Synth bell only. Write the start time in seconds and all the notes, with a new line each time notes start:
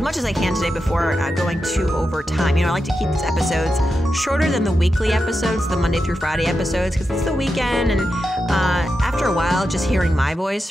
0.37 A5
0.51 C#6
0.62 E6
1.12 F#6
1.26 A#6
1.38 A6
1.64 F#6
1.77 E6
1.89 D#6
2.90 F#5
3.16 G#5
3.29 A#5
3.41 F#5
3.66 G#5
3.80 A#5
4.05 C#6
4.18 D#6
4.96 F#6
5.09 G#6
5.21 F#6
5.46 C#6
5.59 D#6
5.71 C#6
5.96 E6
6.21 F#6
6.34 G#6
7.99 F6
8.12 C#6
8.24 F#5
8.50 G#5
8.63 A#5
8.88 D6
9.00 F6
9.14 D6
9.26 D6
10.03 F#6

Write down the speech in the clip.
much as I can today before uh, going to overtime. You know, I like to keep these episodes shorter than the weekly episodes, the Monday through Friday episodes, because it's the weekend. And uh, after a while, just hearing my voice